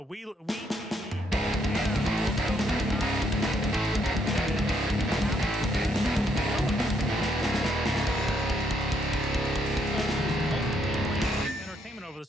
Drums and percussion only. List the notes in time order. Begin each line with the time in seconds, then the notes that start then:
0.49 snare
0.70 snare
0.91 snare
1.11 mid tom
1.33 kick, crash
1.54 kick, crash
1.64 kick
1.75 snare, crash
1.85 kick
1.96 kick, crash
2.06 kick
2.17 crash
2.27 kick
2.38 kick, crash
2.48 kick
2.59 snare, crash
2.69 kick
2.80 kick, crash
2.90 kick
3.01 kick, crash
3.22 kick, crash
3.32 kick
3.42 snare, crash
3.53 kick
3.64 kick, crash
3.74 kick
3.85 crash
3.95 kick
4.06 kick, crash
4.17 kick
4.27 snare, crash
4.38 kick
4.48 kick, crash
4.59 kick
4.69 kick, crash
4.90 kick, crash
5.01 kick
5.12 snare, crash
5.22 kick
5.32 kick, crash
5.43 kick
5.54 crash
5.64 kick
5.75 kick, crash
5.85 kick
5.96 snare, crash
6.06 kick
6.17 kick, crash
6.27 kick
6.37 kick, crash
6.58 kick, crash
6.69 kick
6.80 snare, crash
6.90 kick
7.01 kick, crash
7.22 snare
7.43 snare
7.54 snare
7.65 snare
7.86 snare
7.96 snare
8.06 kick, crash
8.28 kick, crash
8.39 crash
8.50 kick, crash
8.60 crash
8.71 kick, crash
8.81 crash
8.92 kick, crash
9.02 crash
9.13 kick, crash
9.24 crash
9.34 kick, crash
9.45 crash
9.55 kick, crash
9.66 crash
9.77 kick, crash
9.87 crash
9.98 snare
10.09 snare
10.19 high tom
10.30 high tom
10.40 high tom
10.51 mid tom
10.62 mid tom
10.73 mid tom
10.84 mid tom
10.94 mid tom
11.05 floor tom
11.15 floor tom
11.21 kick, snare, crash